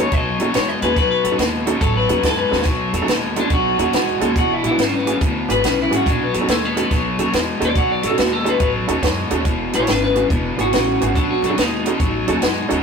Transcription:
Already playing: B2 G#3
0.01 C#5
0.12 B1 B2 F#3 D#5, kick, closed hi-hat
0.39 D#2 B2 F#3 C#4 D#4 F#4 A4, closed hi-hat
0.54 E2 B2 G#3 C#5, snare, closed hi-hat
0.69 D#5
0.81 D#2 B2 G#3 C#4 D#4 F#4 G#4 B4, closed hi-hat
0.96 B1 B2 F#3 B4, kick, closed hi-hat
1.11 B4
1.23 F#2 B2 F#3 F#4 A4, closed hi-hat
1.31 C#4 D#4 F#4 A4
1.38 D#2 B2 G#3, snare, closed hi-hat
1.66 B2 G#3 C#4 D#4 F#4 A4, closed hi-hat
1.81 A1 B2 F#3 A4, kick, closed hi-hat
1.97 B4
2.09 D#2 B2 F#3 C#4 D#4 F#4 A4, closed hi-hat
2.23 F#2 B2 G#3 A4, kick, snare, closed hi-hat
2.38 B4
2.50 D#2 B2 G#3 C#4 D#4 F#4 A4, snare
2.62 B1 B2, kick, snare, closed hi-hat
2.66 F#3
2.93 E2 B2 F#3 F#4 A4, closed hi-hat
3.01 C#4 D#4 F#4 A4
3.08 D#2 B2 G#3, snare, closed hi-hat
3.36 B2 G#3 C#4 D4 D#4 F#4 A4, closed hi-hat
3.50 B1 B2 F#3 F#4, kick, closed hi-hat
3.77 D#2 B2 F#3 C#4 D#4 F#4 A4, closed hi-hat
3.93 E2 B2 G#3, snare, closed hi-hat
4.20 D#2 B2 G#3 C#4 D#4 F#4 A4, closed hi-hat
4.35 E1 E2 B2 F#4, kick, closed hi-hat
4.53 E4
4.63 B1 E2 B2 E4 F#4 G#4, closed hi-hat
4.71 B3 D4 F#4 G#4
4.78 G#1 E2 C#3 D4, snare, closed hi-hat
4.95 B3
5.06 E2 C#3 B3 D4 F#4 G#4, closed hi-hat
5.21 D2 E2 B2, kick, closed hi-hat
5.48 G#1 E2 B2 B3 D4 F#4 G#4 B4, closed hi-hat
5.62 B1 E2 C#3, snare, closed hi-hat
5.82 E4
5.90 G#1 E2 C#3 B3 D4 F#4 G#4, closed hi-hat
5.96 F#4
6.05 B1 B2 F#3 D4, kick, closed hi-hat
6.23 B3
6.33 E2 B2 F#3 F#4 A4, closed hi-hat
6.41 C#4 D#4 F#4 A4
6.48 D#2 B2 G#3 A3, snare, closed hi-hat
6.65 B3
6.76 B2 G#3 C#4 D#4 F#4 A4, closed hi-hat
6.91 B1 B2 F#3, kick, snare, closed hi-hat
7.18 D#2 B2 F#3 C#4 D#4 F#4 A4, closed hi-hat
7.33 E2 B2 G#3, snare, closed hi-hat
7.60 D#2 B2 G#3 C#4 D#4 F#4 A4, closed hi-hat
7.65 D5
7.75 B1 B2 F#3 F#5, kick, closed hi-hat
7.92 D5
8.03 F#2 B2 F#3 F#4 A4, closed hi-hat
8.07 C#4 D#4 F#4 A4
8.18 D#2 B2 G#3 F#4, snare, closed hi-hat
8.33 A4
8.44 B2 G#3 C#4 D#4 F#4 A4 B4, closed hi-hat
8.60 A1 B2 F#3, kick, closed hi-hat
8.88 D#2 B2 F#3 C#4 D#4 F#4 A4, closed hi-hat
9.02 F#2 B2 G#3 C#5, kick, snare, closed hi-hat
9.31 D#2 B2 G#3 C#4 D#4 F#4 A4, closed hi-hat
9.45 E1 E2 B2, kick, closed hi-hat
9.73 A1 E2 B2 E4 F#4 G#4 C#5, closed hi-hat
9.79 B3 D4 F#4 G#4
9.87 G#1 E2 C#3 D4, snare, closed hi-hat
9.91 B4
10.04 B4
10.15 E2 C#3 B3 D4 F#4 G#4, closed hi-hat
10.30 E1 E2 B2, kick, closed hi-hat
10.57 G#1 E2 B2 B3 D4 F#4 G#4, closed hi-hat
10.72 A1 E2 C#3, snare, closed hi-hat
11.01 G#1 E2 C#3 B3 D4 F#4 G#4, closed hi-hat
11.15 B1 B2 F#3 D4, kick, closed hi-hat
11.31 F#4
11.42 F#2 B2 F#3 D4 F#4 A4, closed hi-hat
11.50 C#4 D#4 F#4 A4
11.57 D#2 B2 G#3 D#4, snare, closed hi-hat
11.86 B2 G#3 C#4 D#4 F#4 A4, closed hi-hat
11.99 A1 B2 F#3, kick, closed hi-hat
12.27 D#2 B2 F#3 C#4 D#4 F#4 A4 A5, closed hi-hat
12.35 G#5
12.42 F#2 B2 G#3 F#5, snare, closed hi-hat
12.68 D#2 B2 G#3 C#4 D#4 F#4 A4, closed hi-hat

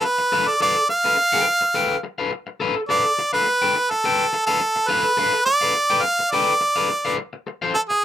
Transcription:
0.04 B4, muted clean electric guitar stroke
0.18 muted clean electric guitar stroke
0.32 A4 B4 F5
0.47 D5, muted clean electric guitar stroke
0.60 A4 B4 D5 F5
0.76 muted clean electric guitar stroke
0.89 F5, muted clean electric guitar stroke
1.04 A4 B4 F5
1.17 muted clean electric guitar stroke
1.32 A4 B4 G5
1.46 muted clean electric guitar stroke
1.61 muted clean electric guitar stroke
1.74 A4 B4 G5
2.03 muted clean electric guitar stroke
2.18 A4 B4 F5
2.32 muted clean electric guitar stroke
2.47 muted clean electric guitar stroke
2.60 A4 B4 F5
2.76 muted clean electric guitar stroke
2.89 A4 B4 D5 F5
3.04 muted clean electric guitar stroke
3.19 muted clean electric guitar stroke
3.33 A4 B4 F5
3.47 muted clean electric guitar stroke
3.62 A4 B4 G5
3.76 muted clean electric guitar stroke
3.90 A4, muted clean electric guitar stroke
4.04 A4 B4 G5
4.33 muted clean electric guitar stroke
4.46 A4 B4 F5
4.60 muted clean electric guitar stroke
4.76 muted clean electric guitar stroke
4.88 A4 B4 F5
5.04 muted clean electric guitar stroke
5.17 A4 B4 F5
5.33 muted clean electric guitar stroke
5.45 D5, muted clean electric guitar stroke
5.61 A4 B4 F5
5.75 muted clean electric guitar stroke
5.90 A4 B4 G5
6.02 F5, muted clean electric guitar stroke
6.19 muted clean electric guitar stroke
6.31 A4 B4 D5 G5
6.61 muted clean electric guitar stroke
6.76 A4 B4 F5
6.89 muted clean electric guitar stroke
7.05 A4 B4 F5
7.18 muted clean electric guitar stroke
7.33 muted clean electric guitar stroke
7.47 muted clean electric guitar stroke
7.62 A4 C5 F5
7.74 A4, muted clean electric guitar stroke
7.89 G#4, muted clean electric guitar stroke

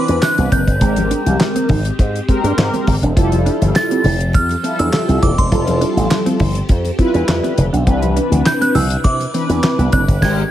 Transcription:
Already playing: C3 E3 C4 D4 B4 D6
0.08 E2 D4, closed hi-hat
0.22 F#6, muted clean electric guitar stroke, snare, clap, muted conga
0.38 C2 B3, closed hi-hat
0.52 F#1 C4 G6, kick, closed hi-hat, low conga
0.67 G1, kick, closed hi-hat
0.81 G#1 G#3 C4 G4 A#4, kick, closed hi-hat, muted conga
0.96 muted clean electric guitar stroke, closed hi-hat, muted conga, high conga
1.11 D4, closed hi-hat
1.26 C2, closed hi-hat, high conga
1.40 muted clean electric guitar stroke, snare, clap, muted conga
1.56 C4, closed hi-hat, muted conga
1.69 G#1 D#4, kick, open hi-hat, high conga, low conga
1.85 closed hi-hat
1.99 G#2, muted clean electric guitar stroke, kick, closed hi-hat
2.16 closed hi-hat
2.28 G#3 C4 G4 A#4, kick, closed hi-hat
2.44 G2 D4, closed hi-hat
2.58 G#2, snare, clap
2.74 C4, closed hi-hat, muted conga
2.87 G#1, muted clean electric guitar stroke, kick, open hi-hat, low conga
3.03 E1 D4, closed hi-hat
3.16 F1 F3 G3 C4 E4 F4 G4 A4, kick, closed hi-hat, muted conga
3.32 muted clean electric guitar stroke, closed hi-hat, high conga
3.46 D4, closed hi-hat
3.62 G1, closed hi-hat, high conga
3.75 A6, muted clean electric guitar stroke, snare, clap, muted conga
3.91 C4, closed hi-hat
4.04 F1 E4, open hi-hat, high conga, low conga
4.20 closed hi-hat
4.33 F2 F6, muted clean electric guitar stroke, kick, closed hi-hat, muted conga
4.49 closed hi-hat, muted conga
4.63 G3 C4 E4 F4 A4, closed hi-hat
4.79 E2 D4 E6, closed hi-hat
4.93 muted clean electric guitar stroke, snare, clap, muted conga
5.08 C2 C4, closed hi-hat
5.22 D#1 E4 D6, kick, closed hi-hat, low conga
5.38 E1 C6, kick, closed hi-hat
5.52 F1 G3 E4 F4 A4, kick, closed hi-hat, muted conga
5.67 muted clean electric guitar stroke, closed hi-hat, muted conga, high conga
5.81 D4, closed hi-hat
5.97 A1, closed hi-hat, high conga
6.11 muted clean electric guitar stroke, snare, clap, muted conga
6.26 C4, closed hi-hat, muted conga
6.40 G1 E4, kick, open hi-hat, high conga, low conga
6.55 closed hi-hat
6.69 F2, muted clean electric guitar stroke, kick, closed hi-hat, muted conga
6.85 closed hi-hat, muted conga
6.98 G3 C4 E4 F4 B4, kick, closed hi-hat
7.14 E2 D4, closed hi-hat
7.28 F2, snare, clap
7.44 C4, closed hi-hat, muted conga
7.57 F1, muted clean electric guitar stroke, closed hi-hat, low conga
7.73 B1 D4, closed hi-hat
7.86 C2 C3 E3 C4 D4 E4 B4, kick, closed hi-hat, muted conga
8.02 muted clean electric guitar stroke, closed hi-hat, high conga
8.16 D4, closed hi-hat
8.31 D2, closed hi-hat, high conga
8.45 G6, muted clean electric guitar stroke, snare, clap
8.61 C4 F#6, closed hi-hat, muted conga
8.75 C2 E4 E6, open hi-hat, high conga, low conga
8.90 closed hi-hat
9.04 C3 D6, muted clean electric guitar stroke, kick, closed hi-hat, muted conga
9.20 closed hi-hat, muted conga
9.34 E3 C4 D4 B4, closed hi-hat
9.49 E2 D4, closed hi-hat
9.64 snare, clap
9.78 C2 B3, closed hi-hat, muted conga
9.92 F#1 C4 F#6, kick, closed hi-hat, low conga
10.08 G1, kick, closed hi-hat
10.22 G#1 G#3 C4 G4 A#4 G#6, kick, snare, crash

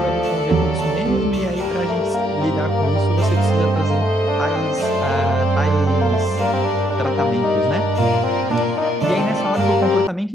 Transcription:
Already playing: D2 F3 A4 D5
0.23 A3 D4
0.49 D#2 F#3
0.78 A3 D4
1.06 C2
1.33 A3 D4
1.56 A#3 D4
1.60 G2 G3 G4 A#4 D5
1.89 A3
2.14 A#3 G4 A#4 D5
2.41 C4
2.68 A#3 G4 A#4 D5
2.83 A3
2.95 G3
3.18 A3 C4 D#4
3.22 A3 A4 C5 D#5
3.36 A#3
3.50 C4
3.75 C4 A4 C5 D#5
3.89 A#3
4.01 A3
4.28 D4
4.56 C4
4.77 A3 C4 D4
4.81 F#2 A3 A4 C5 D5
5.09 A#3
5.34 C4 A4 C5 D5
5.60 D4
5.86 C4 A4 C5 D5
6.01 A#3
6.13 A3
6.37 G2 A#3 D4 G4 A#4 D5
6.53 C4
6.65 D4
6.90 D4 G4 A#4 D5
7.05 C4
7.17 A#3
7.43 D#4
7.71 D4
7.95 A#2 A#3 D4 F4 A#4 D5
8.23 C4 F4 A#4 D5
8.50 A#2 D4 F4 A#4 D5
8.77 D#4 F4 A#4 D5
9.01 D3 A3 D4 F4 A4
9.06 D5
9.17 C4
9.31 F4 A4 D5
9.45 D4
9.54 G2 A#3 D4 G4 A#4
9.59 D5
9.82 C4 G4 A#4 D5

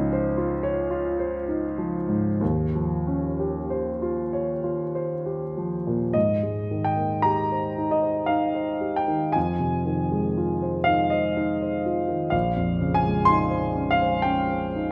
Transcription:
Already playing: C#2 F3 C#4 D#4
0.13 C5
0.37 F4
0.63 C#5
0.91 F4
1.19 C5
1.48 D#4
1.78 F3
2.08 G#2
2.41 D#2
2.75 F3
3.07 C#4
3.40 G4
3.70 C5
4.02 F4
4.33 C#5
4.64 F4
4.95 C5
5.26 G4
5.57 F3
5.87 A#2
6.13 G#2 D#5
6.43 G#3
6.71 D#3
6.84 G5
6.96 A#3
7.22 G4 A#5
7.52 C5
7.78 D#4
7.91 D#5
8.02 C5
8.26 D#4 F5
8.55 C5
8.81 G4
8.96 G5
9.08 D#3
9.32 F2 G#5
9.59 C3
9.86 D#3
10.11 G#3
10.37 F4
10.62 C5
10.84 D#4 F5
11.10 C5 D#5
11.37 D#4
11.62 C5
11.86 F4
12.08 D#3
12.30 A#1 F5
12.56 F2
12.81 C#3
12.94 G#5
13.04 G#3
13.25 D#4 C6
13.50 C5
13.75 C#4
13.91 F5
14.02 C5
14.22 C#4 G5
14.50 C5
14.76 D#4

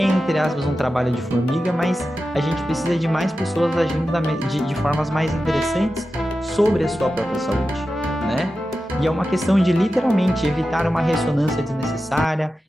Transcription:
Already playing: A1 E3 C4 E4 E5
0.10 high bongo, high conga, high timbale
0.27 A3 A4 B4, high conga
0.44 E3 B3 E4 E5, high bongo, high conga, high timbale
0.61 E2 A3 A4 B4, high bongo, high conga, low timbale
0.79 high bongo, high conga
0.96 E3 E4 E5, high bongo
1.13 G2 A3 A4 B4, high bongo, low bongo, low timbale
1.31 high bongo, low conga, low timbale
1.48 D3 B3 D4 D5, high bongo, high conga
1.65 B3, high bongo, high conga, high timbale
1.83 G3 G4 A4, high bongo, high conga
2.00 D2 D3 D4 D5, high bongo, high conga, high timbale
2.17 D4, high bongo, high conga, low conga, high timbale
2.35 G3 D4 G4 A4, high conga, low conga
2.51 C2, high bongo, low bongo, high conga, high timbale
2.69 C3 C4 C5, high bongo, high conga
2.86 G3, high bongo, high conga, high timbale
3.03 E3 A3 E4 G4, high bongo, high conga
3.21 high bongo, high conga, high timbale
3.38 G2 E3 B3 E4 G4, high bongo, high conga, high timbale
3.55 C4, high bongo, high conga
3.72 E2 E3 E4 G4, high conga, high timbale
3.90 D2, high bongo, low bongo, high conga, high timbale
4.07 D3 D4 D5, high bongo, high conga
4.24 D3 A3 D4 D5, high bongo, high conga
4.42 G3, high bongo, high conga, high timbale
4.59 F3 F4 A4, high bongo, high conga
4.76 A1 D3 D4 D5, high bongo, high conga, high timbale
4.93 A3, high bongo, high conga, low conga, high timbale
5.11 F3 F4 A4, high conga
5.28 E1 D4, high bongo, low bongo, high conga, high timbale, low timbale
5.45 E3 E4 E5, high bongo, high conga
5.62 high bongo, high conga, high timbale
5.80 G#3 G#4 B4, high bongo, high conga
5.97 high bongo, high conga, high timbale
6.14 B1 G#3 E4 G#4 B4, high bongo, high conga, high timbale
6.31 high bongo, high conga
6.48 G#1 G#3 G#4 B4, high conga, high timbale
6.66 F1, high bongo, low bongo, high conga, high timbale, low timbale
6.83 F3 F4 F5, high bongo, high conga
7.00 F3 C4 F4 F5, high bongo, high conga
7.17 C4, high bongo, high conga, high timbale
7.35 A3 A4 C5, high bongo, high conga
7.52 C2 F3 F4 F5, high bongo, high conga, high timbale
7.69 D4, high bongo, high conga, low conga, high timbale
7.86 A3 D4 A4 C5, high conga
8.04 D2, high bongo, low bongo, high conga, high timbale, low timbale
8.21 F3 F4 F5, high bongo, high conga
8.38 G3, high bongo, high timbale
8.55 A3 A4 C5, high bongo, high conga
8.73 high bongo, high conga, high timbale
8.90 D2 A3 B3 A4 C5, high bongo, high conga, high timbale
9.07 C4, high bongo, high conga
9.24 A3 A4 C5, high conga, high timbale
9.41 E2, high bongo, low bongo, high conga, high timbale, low timbale
9.59 E3 E4 E5, high bongo, high conga
9.76 E3 B3 E4 E5, high bongo, high conga
9.93 A3, high bongo, high conga, high timbale
10.10 G#3 G#4 B4, high bongo, high conga
10.27 B1 E3 E4 E5, high bongo, high conga, high timbale
10.45 B3, high bongo, high conga, low conga, high timbale
10.62 G#3 G#4 B4, high conga
10.79 A1 G#3, high bongo, low bongo, high conga, high timbale
10.96 E3 B3 E4 E5, high bongo, high conga
11.13 A1 E4 G4 A4, low bongo, high conga, high timbale
11.48 A1 E4 G4 A4, low bongo, high conga, high timbale
11.66 A3
11.83 A1 E4 G4 A4, low bongo, high conga, high timbale
12.17 A1 E4 G4 A4, low bongo, high conga, high timbale

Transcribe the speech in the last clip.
entre aspas, um trabalho de formiga, mas a gente precisa de mais pessoas agindo da, de, de formas mais interessantes sobre a sua própria saúde, né? E é uma questão de literalmente evitar uma ressonância desnecessária,